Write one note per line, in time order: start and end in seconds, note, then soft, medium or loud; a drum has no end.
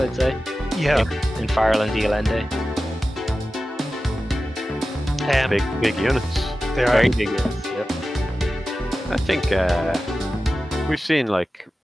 0.08 0.22 B1 medium
0.20 0.42 E1 loud
0.20 0.37 D4 medium
0.20 0.37 F#4 medium
0.20 0.37 G4 medium
0.20 0.38 A4 medium
0.20 kick loud
0.20 closed hi-hat medium
0.46 0.89 D4 medium
0.46 0.89 F#4 medium
0.46 0.89 G4 medium
0.46 0.89 B4 medium
0.46 closed hi-hat medium
0.46 tambourine medium
0.59 0.70 E1 medium
0.71 snare loud
0.71 closed hi-hat medium
0.71 tambourine medium
0.85 0.99 E1 medium
0.97 1.18 E2 loud
0.97 kick medium
0.97 closed hi-hat medium
0.97 tambourine medium
1.10 1.36 D4 medium
1.10 1.36 F#4 medium
1.10 1.36 G4 medium
1.10 1.36 A4 loud
1.22 kick loud
1.22 closed hi-hat loud
1.22 tambourine medium
1.35 1.46 D2 medium
1.35 closed hi-hat medium
1.48 1.74 D4 medium
1.48 1.74 F#4 medium
1.48 1.74 G4 medium
1.48 1.75 A4 medium
1.48 kick medium
1.48 closed hi-hat medium
1.61 1.72 A1 medium
1.74 snare loud
1.74 closed hi-hat medium
1.74 tambourine medium
1.87 1.98 B1 medium
1.87 2.13 D4 medium
1.87 2.13 F#4 medium
1.87 2.13 G4 medium
1.87 2.13 A4 medium
2.00 2.11 G1 medium
2.00 closed hi-hat medium
2.00 tambourine medium
2.12 2.23 A1 medium
2.26 2.47 D2 loud
2.26 2.43 C4 medium
2.26 2.43 E4 medium
2.26 2.43 F#4 medium
2.26 2.43 A4 medium
2.26 kick loud
2.26 closed hi-hat medium
2.51 2.72 D2 loud
2.51 2.94 C4 medium
2.51 2.94 E4 medium
2.51 2.94 F#4 medium
2.51 2.58 G4 medium
2.51 closed hi-hat medium
2.51 tambourine medium
2.59 2.97 A4 loud
2.76 2.98 E2 medium
2.76 snare loud
2.76 closed hi-hat medium
2.76 tambourine medium
3.02 kick loud
3.02 closed hi-hat medium
3.02 tambourine medium
3.16 3.41 C4 medium
3.16 3.41 E4 medium
3.16 3.41 F#4 medium
3.16 3.41 A4 loud
3.28 3.49 A2 loud
3.28 kick loud
3.28 closed hi-hat loud
3.28 tambourine medium
3.40 closed hi-hat medium
3.54 3.79 C4 medium
3.54 3.79 E4 medium
3.54 3.80 F#4 medium
3.54 3.80 A4 medium
3.54 closed hi-hat medium
3.79 3.90 D3 loud
3.79 snare loud
3.79 closed hi-hat medium
3.79 tambourine medium
3.92 4.18 C4 medium
3.92 4.18 E4 medium
3.92 4.18 F#4 medium
3.92 4.18 A4 medium
4.05 4.15 A2 medium
4.05 kick medium
4.05 closed hi-hat medium
4.05 tambourine medium
4.18 4.28 A1 medium
4.30 4.52 D2 loud
4.30 4.47 C4 medium
4.30 4.48 E4 medium
4.30 4.48 F#4 medium
4.30 4.48 A4 medium
4.30 kick loud
4.30 closed hi-hat medium
4.30 tambourine soft
4.55 4.99 C4 medium
4.55 4.99 E4 medium
4.55 4.99 F#4 medium
4.55 4.99 A4 medium
4.55 closed hi-hat medium
4.55 tambourine medium
4.69 4.80 D2 medium
4.81 snare loud
4.81 closed hi-hat loud
4.81 tambourine medium
4.95 5.05 D2 loud
5.07 5.29 D3 loud
5.07 kick medium
5.07 closed hi-hat medium
5.07 tambourine soft
5.20 5.46 C4 medium
5.20 5.46 E4 medium
5.20 5.46 F#4 medium
5.20 5.46 A4 medium
5.33 kick loud
5.33 closed hi-hat loud
5.33 tambourine soft
5.46 5.57 F#2 medium
5.58 5.84 C4 medium
5.58 5.84 E4 medium
5.58 5.84 F#4 medium
5.58 5.84 A4 medium
5.58 kick medium
5.58 closed hi-hat medium
5.58 tambourine soft
5.72 5.82 D2 medium
5.84 5.95 E2 medium
5.84 snare loud
5.84 closed hi-hat medium
5.84 tambourine medium
5.97 6.08 D2 medium
5.97 6.22 C4 medium
5.97 6.23 E4 medium
5.97 6.23 F#4 medium
5.97 6.23 A4 medium
6.10 kick medium
6.10 open hi-hat medium
6.10 tambourine medium
6.23 6.34 E2 medium
6.35 6.57 E1 loud
6.35 6.53 D4 medium
6.35 6.53 F#4 medium
6.35 6.53 G4 medium
6.35 6.53 A4 medium
6.35 kick loud
6.35 closed hi-hat medium
6.35 tambourine soft
6.61 6.83 E1 loud
6.61 7.04 D4 medium
6.61 7.04 F#4 medium
6.61 7.04 G4 medium
6.61 7.04 A4 medium
6.61 closed hi-hat medium
6.61 tambourine medium
6.86 7.08 G1 medium
6.86 snare loud
6.86 closed hi-hat medium
6.86 tambourine medium
7.12 kick loud
7.12 closed hi-hat medium
7.12 tambourine soft
7.26 7.51 D4 medium
7.26 7.51 F#4 medium
7.26 7.51 G4 medium
7.26 7.51 A4 loud
7.38 7.60 B1 loud
7.38 kick loud
7.38 closed hi-hat loud
7.38 tambourine medium
7.51 closed hi-hat medium
7.64 7.90 D4 medium
7.64 7.90 F#4 medium
7.64 7.90 G4 medium
7.64 7.90 B4 medium
7.64 closed hi-hat medium
7.89 8.00 E2 loud
7.89 snare loud
7.89 closed hi-hat medium
7.89 tambourine medium
8.02 8.28 D4 medium
8.02 8.28 F#4 medium
8.02 8.28 G4 medium
8.02 8.28 A4 medium
8.15 8.26 A1 medium
8.15 kick medium
8.15 closed hi-hat medium
8.15 tambourine medium
8.28 8.43 B1 medium
8.40 8.62 E1 loud
8.40 8.58 D4 medium
8.40 8.58 F#4 medium
8.40 8.58 G4 medium
8.40 8.58 A4 medium
8.40 kick loud
8.40 closed hi-hat medium
8.40 tambourine soft
8.66 9.09 D4 medium
8.66 9.09 F#4 medium
8.66 9.09 G4 medium
8.66 9.09 B4 loud
8.66 closed hi-hat medium
8.66 tambourine medium
8.80 8.90 E1 medium
8.92 snare loud
8.92 closed hi-hat medium
8.92 tambourine medium
9.05 9.19 E1 loud
9.18 9.39 E2 loud
9.18 kick medium
9.18 closed hi-hat medium
9.18 tambourine medium
9.31 9.56 D4 medium
9.31 9.56 F#4 medium
9.31 9.56 G4 medium
9.31 9.56 A4 medium
9.43 kick loud
9.43 closed hi-hat medium
9.43 tambourine medium
9.56 9.67 D2 medium
9.69 9.95 D4 medium
9.69 9.95 F#4 medium
9.69 9.95 G4 medium
9.69 9.95 B4 medium
9.69 kick medium
9.69 closed hi-hat medium
9.69 tambourine soft
9.82 9.92 A1 medium
9.94 snare loud
9.94 closed hi-hat medium
9.94 tambourine medium
10.07 10.18 B1 medium
10.07 10.33 D4 medium
10.07 10.33 F#4 medium
10.07 10.33 G4 medium
10.07 10.33 A4 medium
10.20 10.31 G1 medium
10.20 closed hi-hat medium
10.20 tambourine medium
10.33 10.48 A1 medium
10.46 10.67 D2 loud
10.46 10.63 C4 medium
10.46 10.63 E4 medium
10.46 10.63 F#4 medium
10.46 10.63 A4 medium
10.46 kick loud
10.46 closed hi-hat medium
10.71 10.92 D2 loud
10.71 10.96 C4 medium
10.71 10.96 E4 medium
10.71 10.96 F#4 medium
10.71 10.96 A4 medium
10.71 closed hi-hat medium
10.71 tambourine medium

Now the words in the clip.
I'd say Yeah. in Farrell and de Allende. Um, Big big units. They are. Very big units. Yep. I think uh, we've seen like